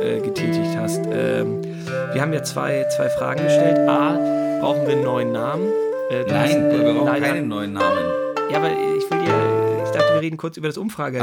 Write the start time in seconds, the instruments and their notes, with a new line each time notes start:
Already playing: guzheng G3, xiao A4
0.20 xiao G4
0.37 guzheng E3, xiao E4
0.94 xiao G4
1.05 xiao A4
1.14 xiao G4
1.87 guzheng C3
1.91 xiao C5
2.08 xiao D5
2.65 xiao D5
3.19 xiao C5
3.38 guzheng D3, xiao D5
3.59 xiao E5
3.95 xiao G5 D6
4.03 xiao A5 C6
4.08 xiao G5
4.13 xiao E5
4.68 xiao D5
4.86 xiao A4
5.03 xiao C5
5.39 xiao D5
5.57 xiao A4
5.93 xiao C5
6.29 guzheng D3, xiao D5
7.79 xiao D5, pipa D5
7.97 xiao C5
8.35 xiao A4, pipa A4
8.53 xiao G4, pipa G4
9.08 xiao G4, pipa G4
9.26 guzheng A2, xiao A4, pipa A4
9.79 xiao C5
9.96 xiao D5, pipa D5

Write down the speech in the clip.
äh, getätigt hast. Ähm, wir haben ja zwei, zwei Fragen gestellt. A, brauchen wir einen neuen Namen? Äh, Nein, hast, äh, wir brauchen leider- keinen neuen Namen. Ja, aber ich will dir, ich dachte, wir reden kurz über das Umfrage.